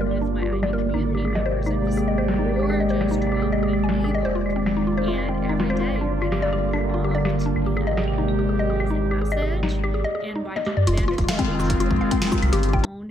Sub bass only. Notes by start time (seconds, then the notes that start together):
Already playing: G1
0.94 G#1
4.25 F1
5.91 G1
7.56 G#1
10.87 F1
11.18 F1
11.49 F1
11.91 A#1
12.42 C2
12.53 G1